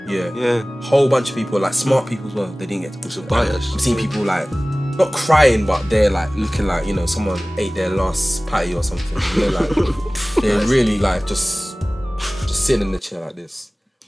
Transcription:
0.05 B2 C#3 A3 B3 C#4 D#4 C#5 D#6
0.66 B2 A3 D#4 C#5
1.27 B2 A3 C#4 C#5
1.36 D#4
3.29 C#2 C#3 E3 B3 D#4 E4 F#4 B5, kick, closed hi-hat
3.51 closed hi-hat
3.71 C#6, closed hi-hat
3.91 C#3, closed hi-hat
4.11 D#6, clap, closed hi-hat
4.32 closed hi-hat
4.51 C#3 B3 D#4 E4 F#4 E6, kick, closed hi-hat
4.71 C#3 B3 D#4 E4 F#4, closed hi-hat
4.93 closed hi-hat
5.13 closed hi-hat
5.32 C#2 C#3 B3 D#4 E4 F#4, kick, closed hi-hat
5.74 B1, clap, closed hi-hat
5.93 C#2, kick, closed hi-hat
6.14 C#6
6.53 E1 E3 G#3 D#4 F#4 G#4 B5, kick, closed hi-hat
6.75 closed hi-hat
6.95 E2, kick, closed hi-hat
7.14 E3 D#4 F#4 B4, closed hi-hat
7.36 clap, closed hi-hat
7.57 closed hi-hat
7.74 E3 D#4 F#4 B4, closed hi-hat
7.97 E1, kick, closed hi-hat
8.18 closed hi-hat
8.38 closed hi-hat
8.58 closed hi-hat
8.78 D#1, kick
8.98 E1, clap, closed hi-hat
9.18 F#1, kick, closed hi-hat
9.37 E3 F#3 A#3 D4 E4 A4 A#4 D5, open hi-hat
9.79 F#1 C6, kick, closed hi-hat
10.00 closed hi-hat
10.20 D6, closed hi-hat
10.40 closed hi-hat
10.60 clap, closed hi-hat
10.81 closed hi-hat
10.99 F#1 F#3 E4 A4 A#4 E5, kick, closed hi-hat
11.20 F#3 E4 A4 A#4 D5 E6, closed hi-hat
11.41 closed hi-hat
11.61 closed hi-hat
11.80 F#1 F#3 E4 A4 A#4 C5, kick, closed hi-hat
12.03 D6
12.21 E3 F#3 G#3 E4 G#4 A#4 D#5 D#6, clap, closed hi-hat
12.41 F#1, kick, closed hi-hat
12.84 C#6

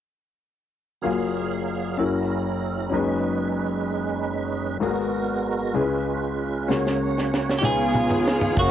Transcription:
1.02 F#1 F#2 F#3 A#3 F4 F#4 G#4 F5
1.97 F#1 F#2 F#3 C#4 E4 F#4 A4 A#4
2.06 A#4
2.90 F#1 F#2 G#3 C#4 D#4 G#4 B4
2.94 D#4
4.80 G#1 G#2 G#3 A#3 B3 F#4 G#4 A#4
4.86 B3
5.74 C#2 C#3 G#3 C#4 E4 F4 G#4 B4
5.81 F4
6.68 C#2 C#3 A#3 C#4 F#4 A#4 C#5, snare
6.87 snare
7.18 snare
7.34 snare
7.49 snare
7.58 C#2 D#4 F4 G4
7.63 C#3 B3 D#4 F4 G#4 B4 C#5, mid tom
7.95 mid tom
8.10 floor tom
8.27 snare
8.41 floor tom
8.56 F#1 F#3 A#3 C#4 F#4 G#4 A#4 F5, kick, crash
8.61 A#3

